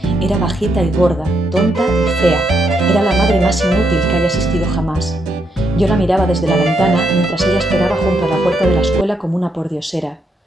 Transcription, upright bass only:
0.04 0.53 G1 medium
0.65 1.14 C2 medium
1.26 1.75 F2 medium
1.88 2.37 C2 medium
2.49 2.98 F2 medium
3.11 3.60 C2 medium
3.72 4.21 C2 medium
4.34 4.83 G1 medium
4.95 5.44 E2 medium
5.56 6.05 A1 medium
6.17 6.66 D2 medium
6.79 7.28 A1 medium
7.40 7.89 G1 medium
8.01 8.51 D2 medium
8.63 9.01 C2 medium

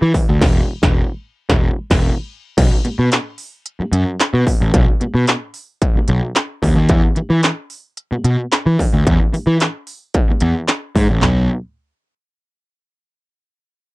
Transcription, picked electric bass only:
0.02 0.11 E3 loud
0.29 0.41 D2 loud
0.42 0.60 E1 loud
0.83 1.01 E1 loud
1.50 1.68 E1 medium
1.91 2.09 E1 loud
2.58 2.68 B1 loud
2.85 muted picked electric bass stroke soft
2.99 3.08 B2 loud
3.80 muted picked electric bass stroke soft
3.92 4.03 F#2 medium
4.34 4.43 B2 loud
4.61 4.71 A1 loud
4.74 4.84 B1 loud
5.01 muted picked electric bass stroke soft
5.14 5.24 B2 medium
5.96 muted picked electric bass stroke soft
6.09 6.19 B1 medium
6.63 6.74 D#2 medium
6.76 6.90 D#2 loud
6.90 7.00 E2 loud
7.17 muted picked electric bass stroke soft
7.30 7.40 E3 medium
8.12 muted picked electric bass stroke medium
8.24 8.35 B2 loud
8.66 8.76 E3 loud
8.93 9.03 D2 loud
9.07 9.17 E2 loud
9.34 muted picked electric bass stroke soft
9.47 9.57 E3 loud
10.29 muted picked electric bass stroke soft
10.42 10.52 E2 medium
10.96 11.06 G#2 medium
11.10 11.20 A1 medium
11.22 11.48 B1 medium

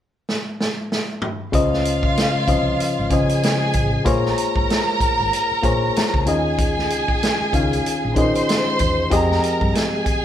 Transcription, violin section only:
1.53 3.08 F4 medium
1.53 3.08 F5 medium
3.11 4.04 G#4 medium
3.11 4.04 G#5 medium
4.06 6.23 A#4 medium
4.06 6.23 A#5 medium
6.27 8.13 G#4 medium
6.27 8.13 G#5 medium
8.17 9.10 C5 medium
8.17 9.10 C6 medium
9.12 9.74 A#4 medium
9.12 9.74 A#5 medium
9.74 10.24 G#4 medium
9.74 10.24 G#5 medium

